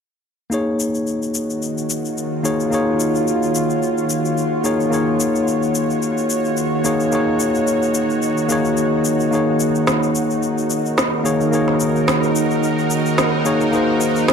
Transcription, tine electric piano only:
0.50 A#3 D#4 G#4
0.54 C#5
2.43 A#3 D#4 G#4 C#5
2.70 A#3 D#4 G#4
2.74 C#5
4.64 A#3 D#4 G#4 C#5
4.90 A#3 D#4 G#4
4.94 C#5
6.84 A#3 D#4 G#4 C#5
7.11 A#3 D#4 G#4
7.15 C#5
8.48 A#3 D#4 G#4 C#5
9.31 A#3 D#4 G#4
9.35 C#5
11.24 A#3 D#4 G#4 C#5
11.51 A#3 D#4 G#4
11.55 C#5
13.45 A#3 D#4 G#4 C#5
13.71 A#3 D#4 G#4
13.75 C5

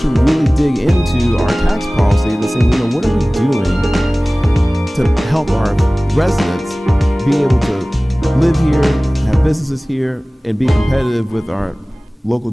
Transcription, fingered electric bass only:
0.89 F1
1.99 G#1
2.61 G#1
3.04 F1
3.65 F1
4.44 G#1
4.56 F2
5.48 G1
6.89 G1
7.51 A#1
7.94 B1
8.24 C2
8.55 C2
9.34 C2
10.69 F1

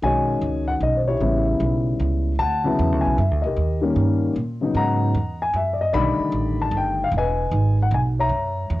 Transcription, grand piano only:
0.02 D#3 G#3 C#4 F#4 C#5 G#5
0.07 D#5
0.68 F#5
0.83 D#5
0.97 C5
1.08 E4 G4 C#5
1.21 C#3 G3 B3 E4
2.39 F#5 A5
2.64 C#3 F#3 B3 E4
3.01 G#5
3.17 E5
3.42 A#4 D#5
3.46 G4
3.81 D#3 G3 A#3 C#4
4.61 C#3 F#3 B3 D#4
4.77 D#5 F#5 A#5
5.42 G#5
5.56 E5
5.73 D5
5.81 D#5
5.93 D3 D#3 G3 A3 D5 D#5 B5
6.62 A5
6.77 G5
7.04 F5
7.17 B4 D#5 G#5
7.82 F#5
7.94 G#5
8.19 C#5 E5 A#5

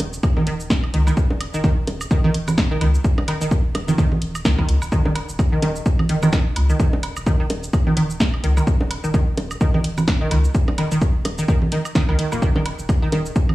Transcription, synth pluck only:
0.37 D#3
0.47 D#3
0.94 D#3
1.07 D#3
1.54 D#3
1.64 D#3
2.11 D#3
2.24 D#3
2.71 D#3
2.81 D#3
3.28 D#3
3.41 D#3
3.88 D#3
3.98 D#3
4.45 D#3
4.59 D#3
4.92 D#3
5.05 D#3
5.52 D#3
5.62 D#3
6.09 D#3
6.23 D#3
6.70 D#3
6.80 D#3
7.27 D#3
7.40 D#3
7.87 D#3
7.97 D#3
8.44 D#3
8.57 D#3
9.04 D#3
9.14 D#3
9.61 D#3
9.74 D#3
10.21 D#3
10.31 D#3
10.78 D#3
10.91 D#3
11.38 D#3
11.48 D#3
11.72 D#3
11.95 D#3
12.09 D#3
12.19 D#3
12.32 A#2
12.42 D#3
12.56 D#3
13.02 D#3
13.13 D#3

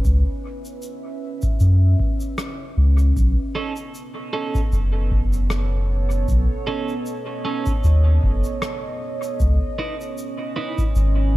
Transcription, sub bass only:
0.05 C#2
1.60 F#2
2.77 C#2
3.16 B1
4.72 F#1
6.28 B1
7.84 D#2
8.23 F#1
9.40 C#2
10.95 G#1

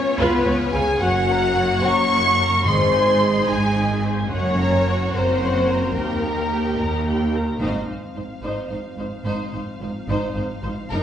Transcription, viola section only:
0.18 F4 B4
0.46 G#4 C#5
0.74 B4 F5
1.02 C#5 F#5
1.30 A#4 A#5
1.57 C#5 F#5
1.84 A#4 A#5
2.12 C#5 F#5
2.40 A#4 A#5
2.67 G#4 D#5
2.94 C5 G#5
3.21 G#4 D#5
3.49 C5 G#5
3.76 G#4 D#5
4.03 C5 G#5
4.31 C#5 F#5
4.59 A#4 A#5
4.87 C#5 F#5
5.16 A#4 A#5
5.42 C#5 F#5
5.69 A#4 A#5
5.96 G4 G5
6.26 A#4 A#5
6.53 G4 G5
6.80 A#4 A#5
7.08 G4 G5
7.34 A#4 A#5
7.61 D#4
7.89 D#4
8.16 D#4
8.44 D#4
8.71 D#4
8.99 D#4
9.27 D#4
9.54 D#4
9.82 D#4
10.09 D#4
10.37 D#4
10.66 D#4
10.93 D#4

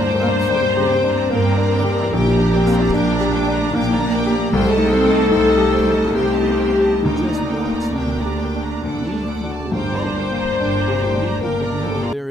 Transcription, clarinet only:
Already playing: C5
1.31 A#4
2.14 G4
2.94 D4
4.54 A4
6.16 G4
7.05 D#4
7.95 D4
9.75 C5
11.41 A#4
11.82 A4
12.04 F4

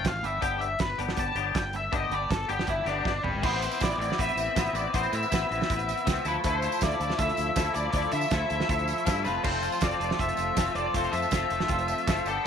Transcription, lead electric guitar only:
0.08 F5
0.25 E5
0.42 G5
0.61 E5
0.80 B4
1.20 A5
1.57 G5
1.76 E5
1.96 D#5
2.14 D5
2.31 A4
2.49 G4
2.70 E4
2.87 D4
3.07 D4
3.23 B4
3.44 C5
3.83 D5
4.00 D5
4.20 E5
4.76 D5
4.94 C5
5.15 E5
6.28 B4
6.47 C5
6.83 D5
7.19 E5
7.75 D5
7.91 D5
8.12 E5
9.25 B4
9.44 C5
9.82 D5
10.20 E5
10.76 D5
10.95 C5
11.12 E5
12.28 A4

